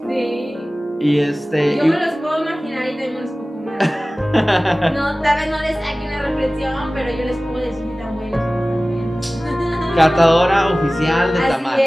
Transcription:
0.00 2.11 A#2 medium
0.00 0.54 D#3 medium
0.00 0.58 D#4 soft
0.04 2.08 G#3 medium
0.04 1.59 C#4 soft
0.04 1.56 F4 medium
0.55 2.04 F3 soft
1.08 2.11 G#3 medium
1.60 3.64 A#3 soft
1.60 3.64 C#4 soft
1.60 2.11 F4 medium
1.60 3.64 G4 medium
2.11 4.18 D#3 medium
2.11 3.13 C#4 medium
2.62 4.12 A#3 medium
3.14 4.12 C#4 medium
3.66 4.13 G4 medium
3.66 4.20 A#4 medium
4.17 8.29 G#1 medium
4.17 8.27 G#2 medium
4.17 8.30 C3 medium
4.17 8.30 D#3 medium
4.17 6.25 D#3 medium
4.17 8.29 G#3 medium
4.17 8.29 D#4 medium
4.17 6.23 D#4 medium
4.17 7.29 D#4 medium
4.17 4.66 C5 medium
4.22 5.74 G#4 medium
4.69 5.23 C#5 medium
5.20 6.21 D#5 medium
5.75 8.28 G#4 medium
6.25 8.33 D#3 medium
6.25 8.31 D#4 medium
6.25 7.77 C5 medium
6.79 8.28 C4 medium
7.30 8.27 D#4 medium
8.33 11.53 A#1 medium
8.33 11.53 A#2 medium
8.33 11.53 C#3 medium
8.33 11.53 F3 medium
8.33 10.39 F3 medium
8.33 11.53 A#3 medium
8.33 10.91 A#3 medium
8.33 11.43 C#4 medium
8.33 11.53 F4 medium
8.33 9.88 F4 medium
8.33 10.38 F4 medium
8.33 9.33 C#5 medium
9.38 9.90 F4 medium
9.89 11.53 F4 medium
9.89 10.43 G4 medium
10.40 11.53 F3 medium
10.40 10.94 G#4 loud
10.92 11.53 A#3 medium
10.92 11.53 A#4 medium
11.44 11.53 C#4 medium

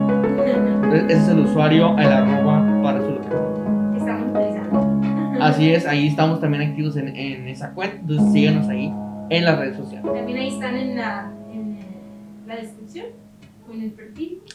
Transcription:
0.00 0.81 C#3 medium
0.00 0.42 G#3 soft
0.00 0.25 B3 soft
0.00 0.38 C#5 medium
0.09 0.24 B4 medium
0.23 0.72 B3 soft
0.23 0.39 A4 medium
0.38 0.53 C#5 medium
0.53 1.02 G#3 soft
0.53 0.83 B4 medium
0.83 1.32 B3 soft
0.83 1.74 G#4 medium
1.15 1.63 G#3 soft
1.44 1.93 B3 soft
1.74 2.05 G#3 soft
2.04 3.28 G#2 medium
2.04 3.32 C#5 loud
2.37 2.87 G#3 soft
2.68 3.19 D#4 soft
3.00 3.52 G#4 soft
3.31 3.87 D#3 soft
3.31 4.37 B4 medium
3.66 4.23 G#3 soft
4.01 4.60 D#4 soft
4.35 4.75 G#4 soft
4.35 4.74 D#5 medium
4.71 8.14 C#3 soft
4.71 8.14 G#3 soft
4.71 8.15 C#4 soft
4.71 8.15 E4 soft
4.71 7.27 C#5 medium
8.18 11.76 C#2 soft
8.18 11.75 G#2 soft
10.04 13.36 E4 soft
10.04 13.37 G#4 soft
10.04 13.38 C#5 soft

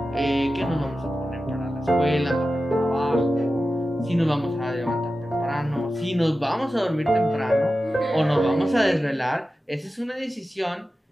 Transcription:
0.00 0.56 C#2 medium
0.00 0.58 A#2 soft
0.00 0.56 C#5 medium
0.00 0.15 F5 medium
0.00 0.62 A#5 medium
0.15 0.60 C#3 soft
0.15 0.56 F5 medium
0.61 1.84 C2 medium
1.04 1.85 G2 soft
1.46 1.87 C3 soft
1.87 3.10 F2 medium
1.87 2.70 A4 medium
1.87 2.29 C5 medium
1.87 2.31 F5 medium
2.29 3.11 C3 soft
2.29 2.73 C5 medium
2.71 3.12 A3 soft
2.71 3.15 A4 medium
3.12 3.97 A#2 medium
3.12 4.83 C#4 medium
3.12 4.83 F4 medium
3.12 4.82 A#4 medium
3.55 4.42 F3 soft
3.99 4.85 A#2 soft
4.43 5.30 F3 soft
4.86 5.72 A#2 medium
4.86 5.28 A#5 medium
5.31 5.74 F3 soft
5.31 5.72 F5 medium
5.76 7.04 A#2 soft
7.06 8.33 A2 medium
7.06 8.33 A4 medium
7.06 7.52 F5 medium
7.50 7.95 C#5 medium
7.94 8.38 C5 medium
8.36 9.00 F#2 soft
8.36 9.00 C#4 soft
8.36 9.00 A#4 medium

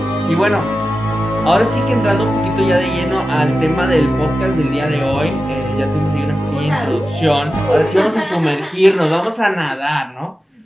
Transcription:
0.00 0.52 G#1 medium
0.00 0.52 G#2 medium
0.00 0.52 C3 medium
0.00 0.53 D#3 medium
0.00 0.52 G#3 medium
0.00 0.28 C4 medium
0.00 0.52 C4 medium
0.00 0.52 D#4 medium
0.00 0.28 G#4 soft
0.00 0.27 D#5 medium
0.00 0.52 D#5 medium
0.00 0.20 D6 medium
0.19 0.40 D#6 medium
0.28 0.56 D#4 soft
0.28 0.56 C5 soft
0.38 0.55 C6 medium
0.55 2.77 A1 medium
0.55 2.77 A2 medium
0.55 5.07 E3 medium
0.55 0.82 A3 medium
0.55 2.78 A3 medium
0.55 2.77 C#4 medium
0.55 2.82 C#4 medium
0.55 0.82 E4 medium
0.55 0.82 C#5 medium
0.55 2.77 E5 medium
0.55 1.70 C#6 loud
0.84 1.12 C#4 medium
0.84 1.12 A4 medium
1.12 1.41 A3 medium
1.12 1.40 E4 medium
1.12 1.40 C#5 soft
1.39 1.68 C#4 medium
1.39 1.69 C#4 soft
1.39 1.68 A4 medium
1.67 1.95 A3 soft
1.67 1.95 E4 soft
1.67 1.94 C#5 medium
1.67 2.27 B5 medium
1.96 2.25 C#4 soft
1.96 2.25 A4 soft
2.24 2.53 A3 medium
2.24 2.52 E4 soft
2.24 2.53 C#5 medium
2.24 2.80 A5 medium
2.52 2.81 C#4 soft
2.52 2.81 A4 soft
2.80 5.11 C2 medium
2.80 5.12 C3 medium
2.80 5.08 C3 medium
2.80 4.95 G3 medium
2.80 3.07 G3 medium
2.80 3.34 C4 medium
2.80 7.19 C4 medium
2.80 3.07 E4 medium
2.80 3.07 C5 medium
2.80 3.40 E5 medium
2.80 3.34 E5 soft
3.09 3.37 C4 soft
3.09 3.38 G4 soft
3.38 3.66 G3 soft
3.38 3.93 C4 medium
3.38 3.66 E4 soft
3.38 3.66 C5 soft
3.38 3.94 E5 medium
3.38 3.83 G5 medium
3.66 3.94 C4 soft
3.66 3.94 G4 soft
3.66 3.95 G4 soft
3.82 3.97 G#5 medium
3.94 4.21 G3 soft
3.94 4.51 C4 soft
3.94 4.21 E4 soft
3.94 4.21 C5 soft
3.94 4.52 E5 soft
3.94 4.55 C6 medium
4.23 4.52 C4 soft
4.23 4.52 G4 soft
4.52 4.81 G3 soft
4.52 5.10 C4 soft
4.52 4.81 E4 soft
4.52 4.81 C5 soft
4.52 4.81 E5 medium
4.52 5.14 E5 soft
4.82 5.11 C4 soft
4.82 5.11 G4 soft
4.82 4.99 F5 medium
4.98 5.10 G5 medium
5.10 7.28 G#1 medium
5.10 7.23 G#2 soft
5.10 5.98 G#2 medium
5.10 7.28 G#2 soft
5.10 7.19 D#3 soft
5.10 5.39 G#3 soft
5.10 7.19 G#3 soft
5.10 7.19 C4 soft
5.10 5.39 D#4 soft
5.10 5.39 C5 soft
5.10 7.23 D#5 soft
5.10 7.19 G#5 medium
5.40 5.72 C4 soft
5.40 5.71 G#4 soft
5.71 6.02 G#3 soft
5.71 6.02 D#4 soft
5.71 6.02 C5 soft
6.01 6.32 C4 soft
6.01 6.32 G#4 soft
6.30 6.60 G#3 soft
6.30 6.59 D#4 soft
6.30 6.60 C5 soft
6.60 6.91 C4 soft
6.60 6.93 C4 soft
6.60 6.93 G#4 soft
6.91 7.23 G#3 soft
6.91 7.22 D#4 soft
6.91 7.23 C5 soft
7.22 7.53 C4 soft
7.22 7.51 G#4 soft
7.52 7.86 G#1 medium
7.52 7.87 G#2 medium
7.52 7.81 G#2 soft
7.52 7.79 G#2 medium
7.52 7.79 D#3 medium
7.52 7.79 G#3 soft
7.52 7.78 C4 soft
7.52 7.79 C4 medium
7.52 7.87 C4 medium
7.52 7.86 D#4 medium
7.52 7.86 G#4 medium
7.52 7.79 D#5 soft
7.52 7.86 G#5 medium

